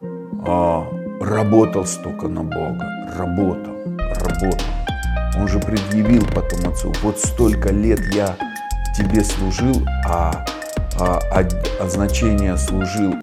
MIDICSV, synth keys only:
0, 0, Header, 1, 2, 480
1, 0, Start_track
1, 0, Tempo, 588235
1, 1345, Time_signature, 4, 2, 24, 8
1, 10777, End_track
2, 0, Start_track
2, 0, Title_t, "Synth keys"
2, 0, Program_c, 0, 88
2, 0, Note_on_c, 0, 70, 83
2, 346, Note_off_c, 0, 70, 0
2, 372, Note_on_c, 0, 72, 90
2, 1092, Note_on_c, 0, 74, 101
2, 1121, Note_off_c, 0, 72, 0
2, 1333, Note_on_c, 0, 75, 98
2, 1346, Note_off_c, 0, 74, 0
2, 1786, Note_off_c, 0, 75, 0
2, 2053, Note_on_c, 0, 77, 98
2, 2163, Note_off_c, 0, 77, 0
2, 2293, Note_on_c, 0, 77, 103
2, 2773, Note_on_c, 0, 72, 82
2, 2986, Note_off_c, 0, 77, 0
2, 3253, Note_on_c, 0, 75, 101
2, 3274, Note_off_c, 0, 72, 0
2, 3364, Note_off_c, 0, 75, 0
2, 3492, Note_on_c, 0, 77, 107
2, 3946, Note_off_c, 0, 77, 0
2, 3973, Note_on_c, 0, 79, 106
2, 4213, Note_on_c, 0, 75, 106
2, 4226, Note_off_c, 0, 79, 0
2, 4667, Note_off_c, 0, 75, 0
2, 4693, Note_on_c, 0, 74, 92
2, 4933, Note_on_c, 0, 72, 87
2, 4947, Note_off_c, 0, 74, 0
2, 6347, Note_off_c, 0, 72, 0
2, 6854, Note_on_c, 0, 80, 96
2, 7814, Note_on_c, 0, 79, 90
2, 7848, Note_off_c, 0, 80, 0
2, 7924, Note_off_c, 0, 79, 0
2, 8054, Note_on_c, 0, 77, 97
2, 8534, Note_on_c, 0, 75, 90
2, 8554, Note_off_c, 0, 77, 0
2, 9013, Note_on_c, 0, 74, 95
2, 9034, Note_off_c, 0, 75, 0
2, 9467, Note_off_c, 0, 74, 0
2, 9493, Note_on_c, 0, 72, 92
2, 9973, Note_on_c, 0, 75, 102
2, 9994, Note_off_c, 0, 72, 0
2, 10452, Note_on_c, 0, 77, 97
2, 10474, Note_off_c, 0, 75, 0
2, 10777, Note_off_c, 0, 77, 0
2, 10777, End_track
0, 0, End_of_file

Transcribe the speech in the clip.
а, работал столько на Бога, работал, работал. Он же предъявил потом отцу, вот столько лет я тебе служил, а а, а значение «служил»